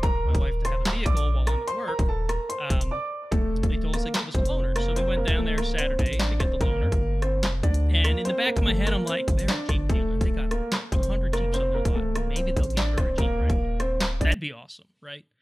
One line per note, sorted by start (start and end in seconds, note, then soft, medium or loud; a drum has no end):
0.03 0.25 D#1 loud
0.03 0.61 A#4 medium
0.03 0.61 A#5 loud
0.03 kick loud
0.03 closed hi-hat medium
0.24 0.34 D#2 loud
0.35 0.87 D#1 loud
0.35 kick medium
0.35 closed hi-hat medium
0.65 0.84 C5 medium
0.65 0.84 C6 medium
0.65 cross-stick medium
0.65 closed hi-hat medium
0.85 1.05 D1 loud
0.85 snare loud
0.85 clap medium
0.85 closed hi-hat medium
1.06 1.56 A#1 loud
1.06 1.45 D5 medium
1.06 1.44 D6 loud
1.06 kick loud
1.06 closed hi-hat medium
1.17 closed hi-hat medium
1.47 1.67 A#4 medium
1.47 1.66 A#5 medium
1.47 cross-stick loud
1.47 closed hi-hat medium
1.68 1.87 C5 medium
1.68 1.86 C6 loud
1.68 closed hi-hat medium
1.88 2.07 A#4 medium
1.88 2.07 A#5 medium
1.99 2.38 D#1 loud
1.99 kick loud
1.99 closed hi-hat medium
2.09 2.28 A4 medium
2.09 2.28 A5 medium
2.29 2.48 A#4 medium
2.29 2.48 A#5 medium
2.29 cross-stick medium
2.29 closed hi-hat medium
2.49 2.89 C5 medium
2.49 2.88 C6 medium
2.49 closed hi-hat medium
2.70 2.90 D#1 loud
2.70 kick loud
2.70 closed hi-hat medium
2.81 closed hi-hat medium
2.91 3.30 D5 medium
2.91 3.30 D6 medium
3.31 3.54 D1 loud
3.31 3.90 A3 medium
3.31 3.90 A4 medium
3.31 kick loud
3.31 closed hi-hat medium
3.52 3.63 F1 loud
3.63 4.03 D1 loud
3.63 kick medium
3.63 closed hi-hat medium
3.93 4.13 A#3 medium
3.93 4.12 A#4 medium
3.93 cross-stick medium
3.93 closed hi-hat medium
4.14 snare loud
4.14 clap medium
4.14 closed hi-hat medium
4.35 5.24 F1 loud
4.35 4.74 C4 medium
4.35 4.73 C5 medium
4.35 kick loud
4.35 closed hi-hat medium
4.45 closed hi-hat medium
4.76 4.95 A#3 medium
4.76 4.95 A#4 medium
4.76 cross-stick loud
4.76 closed hi-hat medium
4.96 5.16 C4 medium
4.96 5.15 C5 loud
4.96 closed hi-hat medium
5.17 5.36 A#3 medium
5.17 5.36 A#4 medium
5.28 5.96 C1 loud
5.28 kick medium
5.28 closed hi-hat medium
5.38 5.57 A3 medium
5.38 5.56 A4 medium
5.58 5.77 A#3 medium
5.58 5.77 A#4 medium
5.58 cross-stick medium
5.58 closed hi-hat medium
5.78 6.17 C4 medium
5.78 6.17 C5 medium
5.78 closed hi-hat medium
5.99 6.38 A1 loud
5.99 kick loud
5.99 closed hi-hat medium
6.06 closed hi-hat medium
6.13 closed hi-hat soft
6.19 6.39 D4 medium
6.19 6.38 D5 medium
6.19 snare loud
6.19 clap medium
6.19 closed hi-hat medium
6.40 6.60 C1 loud
6.40 6.59 C4 medium
6.40 6.59 C5 medium
6.40 kick loud
6.40 cross-stick loud
6.40 closed hi-hat medium
6.61 6.83 G1 loud
6.61 7.19 A#3 medium
6.61 7.19 A#4 loud
6.61 kick loud
6.61 closed hi-hat medium
6.81 6.92 G2 medium
6.92 7.44 G1 loud
6.92 kick medium
6.92 closed hi-hat medium
7.22 7.42 C4 medium
7.22 7.41 C5 medium
7.22 cross-stick medium
7.22 closed hi-hat medium
7.43 7.62 F1 loud
7.43 snare loud
7.43 clap loud
7.43 closed hi-hat medium
7.63 8.13 D2 loud
7.63 8.02 D4 medium
7.63 8.02 D5 medium
7.63 kick loud
7.63 closed hi-hat medium
7.74 closed hi-hat medium
8.05 8.24 A#3 medium
8.05 8.24 A#4 medium
8.05 cross-stick loud
8.05 closed hi-hat medium
8.25 8.44 C4 medium
8.25 8.44 C5 loud
8.25 closed hi-hat medium
8.45 8.65 A#3 medium
8.45 8.64 A#4 medium
8.57 8.96 G1 loud
8.57 kick medium
8.57 closed hi-hat medium
8.66 8.85 A3 medium
8.66 8.85 A4 medium
8.86 9.06 A#3 medium
8.86 9.05 A#4 medium
8.86 cross-stick medium
8.86 closed hi-hat medium
9.07 9.46 C4 medium
9.07 9.46 C5 medium
9.07 closed hi-hat medium
9.28 9.48 G1 loud
9.28 kick loud
9.28 closed hi-hat medium
9.39 closed hi-hat medium
9.48 9.87 D4 medium
9.48 9.87 D5 medium
9.48 snare loud
9.48 clap medium
9.48 closed hi-hat medium
9.69 9.89 G1 loud
9.69 kick medium
9.69 cross-stick loud
9.69 closed hi-hat medium
9.89 10.12 D1 loud
9.89 10.48 A3 medium
9.89 10.47 A4 loud
9.89 kick loud
9.89 closed hi-hat medium
10.10 10.20 F1 loud
10.21 10.60 D1 loud
10.21 kick medium
10.21 closed hi-hat medium
10.51 10.71 A#3 medium
10.51 10.70 A#4 medium
10.51 cross-stick medium
10.51 closed hi-hat medium
10.72 snare loud
10.72 clap loud
10.72 closed hi-hat medium
10.92 11.82 F1 loud
10.92 11.31 C4 medium
10.92 11.31 C5 medium
10.92 kick medium
10.92 closed hi-hat medium
11.03 closed hi-hat medium
11.33 11.53 A#3 medium
11.33 11.52 A#4 medium
11.33 cross-stick loud
11.33 closed hi-hat medium
11.54 11.73 C4 medium
11.54 11.73 C5 loud
11.54 closed hi-hat medium
11.74 11.94 A#3 medium
11.74 11.93 A#4 medium
11.85 12.54 C1 loud
11.85 kick medium
11.85 closed hi-hat medium
11.95 12.14 A3 medium
11.95 12.14 A4 medium
12.15 12.35 A#3 medium
12.15 12.34 A#4 medium
12.15 cross-stick medium
12.15 closed hi-hat medium
12.36 12.75 C4 medium
12.36 12.75 C5 medium
12.36 closed hi-hat medium
12.57 12.96 A1 loud
12.57 kick medium
12.57 closed hi-hat medium
12.63 closed hi-hat medium
12.70 closed hi-hat soft
12.77 12.96 D4 medium
12.77 12.96 D5 loud
12.77 snare loud
12.77 clap medium
12.77 closed hi-hat medium
12.98 13.17 C1 loud
12.98 13.17 C4 medium
12.98 13.17 C5 medium
12.98 kick loud
12.98 cross-stick loud
12.98 closed hi-hat medium
13.18 13.40 D#1 loud
13.18 13.76 A#3 medium
13.18 13.76 A#4 loud
13.18 kick loud
13.18 closed hi-hat medium
13.39 13.49 D#2 loud
13.50 14.02 D#1 loud
13.50 kick medium
13.50 closed hi-hat medium
13.80 13.99 C4 medium
13.80 13.99 C5 medium
13.80 cross-stick medium
13.80 closed hi-hat medium
14.00 14.20 D1 loud
14.00 snare loud
14.00 clap medium
14.00 closed hi-hat medium
14.21 14.34 A#1 loud
14.21 14.34 D4 medium
14.21 14.34 D5 medium
14.21 kick loud
14.21 closed hi-hat medium